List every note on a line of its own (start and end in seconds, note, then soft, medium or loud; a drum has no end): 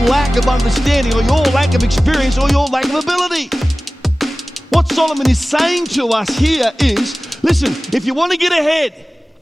0.00 0.24 F1 loud
0.00 2.45 F3 medium
0.00 2.45 C4 medium
0.00 2.45 G4 medium
0.00 2.45 F5 loud
0.08 snare loud
0.08 closed hi-hat medium
0.25 0.76 F1 loud
0.25 closed hi-hat medium
0.34 closed hi-hat soft
0.42 closed hi-hat medium
0.60 closed hi-hat medium
0.77 0.93 F1 loud
0.77 snare loud
0.77 closed hi-hat medium
0.86 kick loud
0.94 1.10 F1 loud
0.94 closed hi-hat medium
1.03 closed hi-hat soft
1.11 1.27 F1 loud
1.11 closed hi-hat medium
1.29 1.79 F2 loud
1.29 kick medium
1.29 closed hi-hat medium
1.37 closed hi-hat soft
1.46 snare loud
1.46 closed hi-hat medium
1.63 closed hi-hat medium
1.72 closed hi-hat soft
1.80 2.48 F1 medium
1.80 closed hi-hat medium
1.98 kick loud
1.98 closed hi-hat medium
2.15 snare loud
2.15 closed hi-hat medium
2.23 closed hi-hat soft
2.32 closed hi-hat medium
2.41 closed hi-hat soft
2.49 kick loud
2.49 closed hi-hat medium
2.67 closed hi-hat medium
2.84 snare loud
2.84 closed hi-hat medium
3.01 closed hi-hat medium
3.10 closed hi-hat soft
3.18 closed hi-hat medium
3.36 closed hi-hat medium
3.53 snare loud
3.53 closed hi-hat medium
3.61 kick loud
3.70 closed hi-hat medium
3.79 closed hi-hat soft
3.87 closed hi-hat medium
4.05 kick medium
4.05 closed hi-hat medium
4.22 snare loud
4.22 closed hi-hat medium
4.39 closed hi-hat medium
4.48 closed hi-hat soft
4.56 closed hi-hat medium
4.74 kick loud
4.74 closed hi-hat medium
4.91 snare loud
4.91 closed hi-hat medium
5.08 closed hi-hat medium
5.17 closed hi-hat soft
5.25 kick loud
5.25 closed hi-hat medium
5.43 closed hi-hat medium
5.60 snare loud
5.60 closed hi-hat medium
5.77 closed hi-hat medium
5.86 closed hi-hat soft
5.94 closed hi-hat medium
6.12 closed hi-hat medium
6.29 snare loud
6.29 closed hi-hat medium
6.37 kick loud
6.46 closed hi-hat medium
6.55 closed hi-hat soft
6.63 closed hi-hat medium
6.80 kick medium
6.80 closed hi-hat medium
6.89 closed hi-hat soft
6.98 snare loud
6.98 closed hi-hat loud
7.15 closed hi-hat medium
7.23 closed hi-hat soft
7.32 closed hi-hat medium
7.49 kick loud
7.49 closed hi-hat medium
7.67 snare loud
7.67 closed hi-hat medium
7.75 closed hi-hat soft
7.84 closed hi-hat medium
7.92 closed hi-hat soft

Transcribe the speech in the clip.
lack of understanding or your lack of experience or your lack of ability. What Solomon is saying to us here is listen, if you want to get ahead,